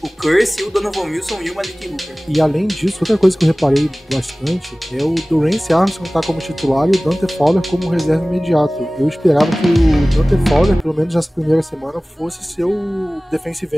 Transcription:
0.00 4.11 F4 medium
0.00 4.12 C5 medium
0.00 4.11 G5 medium
0.00 2.37 G#5 medium
0.05 closed hi-hat soft
0.22 closed hi-hat medium
0.40 closed hi-hat soft
0.58 closed hi-hat medium
0.76 closed hi-hat soft
0.94 closed hi-hat medium
1.29 closed hi-hat medium
1.46 closed hi-hat soft
1.64 closed hi-hat medium
1.81 closed hi-hat soft
1.99 closed hi-hat medium
2.17 closed hi-hat soft
2.27 10.80 A#5 medium
2.35 closed hi-hat medium
2.70 closed hi-hat medium
2.88 closed hi-hat soft
3.05 closed hi-hat medium
3.23 closed hi-hat soft
3.41 closed hi-hat medium
3.58 closed hi-hat soft
3.76 closed hi-hat medium
3.94 closed hi-hat soft
4.11 9.76 F#4 medium
4.11 closed hi-hat medium
4.29 7.44 F5 medium
4.29 closed hi-hat soft
4.36 9.77 C#5 medium
4.47 closed hi-hat medium
4.64 closed hi-hat soft
4.82 closed hi-hat medium
4.99 closed hi-hat soft
5.17 closed hi-hat medium
5.52 closed hi-hat medium
5.70 closed hi-hat soft
5.87 closed hi-hat medium
6.05 closed hi-hat soft
6.23 closed hi-hat medium
6.40 closed hi-hat soft
6.58 closed hi-hat medium
6.93 closed hi-hat medium
7.11 closed hi-hat soft
7.29 closed hi-hat medium
7.34 10.35 D#5 medium
7.47 closed hi-hat soft
7.64 closed hi-hat medium
7.82 closed hi-hat soft
7.99 closed hi-hat medium
9.40 snare medium
9.52 snare medium
9.64 snare medium
9.76 10.66 F1 loud
9.76 10.80 F4 medium
9.76 kick loud
9.76 closed hi-hat medium
9.76 crash loud
9.76 impact medium
9.94 cross-stick medium
10.09 10.80 C5 medium
10.09 10.80 G#5 medium
10.09 closed hi-hat medium
10.23 10.80 G5 medium
10.29 open hi-hat soft
10.46 snare loud
10.46 closed hi-hat medium
10.56 cross-stick medium
10.64 10.80 D#1 medium
10.64 open hi-hat medium

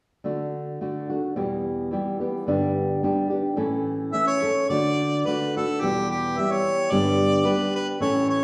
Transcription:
0.24 0.80 D3 medium
0.24 0.80 A3 soft
0.24 0.81 D4 medium
0.24 0.81 F#4 medium
0.81 1.10 D3 soft
0.81 1.10 A3 soft
0.81 1.10 D4 soft
0.81 1.08 F#4 medium
1.10 1.37 A3 soft
1.10 1.37 D4 soft
1.10 1.37 F#4 soft
1.36 1.92 E2 medium
1.36 1.92 B2 soft
1.36 1.90 E3 medium
1.36 1.91 G3 medium
1.36 1.91 B3 medium
1.36 1.92 G4 medium
1.91 2.20 E3 soft
1.91 2.20 G3 medium
1.91 2.20 B3 medium
1.91 2.19 G4 soft
2.20 2.48 E3 soft
2.20 2.47 G3 soft
2.20 2.47 B3 soft
2.20 2.47 G4 soft
2.47 3.02 G2 medium
2.47 3.03 D3 medium
2.47 3.02 G3 medium
2.47 3.02 B3 medium
2.47 3.03 D4 medium
2.47 3.03 G4 medium
3.03 3.32 G3 soft
3.03 3.31 B3 soft
3.03 3.31 D4 medium
3.03 3.29 G4 medium
3.30 3.56 G3 soft
3.30 3.57 B3 soft
3.30 3.57 D4 soft
3.30 3.57 G4 soft
3.56 4.13 A2 medium
3.56 4.12 E3 medium
3.56 4.13 A3 medium
3.56 4.13 C#4 medium
3.56 4.14 A4 medium
4.12 4.43 E3 soft
4.12 4.42 A3 medium
4.12 4.42 C#4 medium
4.12 4.41 A4 soft
4.12 4.27 E5 medium
4.27 4.67 C#5 medium
4.42 4.70 A3 soft
4.42 4.70 C#4 soft
4.42 4.70 A4 soft
4.69 5.25 D3 medium
4.69 5.27 A3 medium
4.69 5.27 D4 medium
4.69 5.27 F#4 medium
4.69 5.28 D5 medium
5.26 5.55 D3 soft
5.26 5.56 A3 soft
5.26 5.56 D4 soft
5.26 5.56 F#4 soft
5.26 5.55 B4 medium
5.57 5.82 A3 soft
5.57 5.82 D4 soft
5.57 5.83 F#4 soft
5.57 5.82 A4 medium
5.81 6.37 E2 medium
5.81 6.37 B2 medium
5.81 6.37 E3 medium
5.81 6.37 G3 medium
5.81 6.37 B3 medium
5.81 6.10 G4 medium
5.81 6.37 G4 medium
6.11 6.39 G4 medium
6.38 6.92 E3 soft
6.38 6.91 G3 soft
6.38 6.92 B3 soft
6.38 6.91 G4 medium
6.38 6.53 E5 medium
6.51 6.92 C#5 medium
6.91 7.46 G2 medium
6.91 7.46 D3 medium
6.91 7.44 G3 medium
6.91 7.45 B3 medium
6.91 7.46 D4 medium
6.91 7.46 G4 medium
6.91 7.48 D5 medium
7.45 8.00 G3 medium
7.45 8.01 B3 medium
7.45 8.01 D4 medium
7.45 8.02 G4 medium
7.45 7.75 B4 medium
7.75 7.87 B4 medium
8.00 8.43 A2 medium
8.00 8.43 E3 medium
8.00 8.43 A3 medium
8.00 8.43 C#4 medium
8.00 8.43 A4 medium
8.00 8.28 C#5 medium
8.29 8.43 C#5 medium

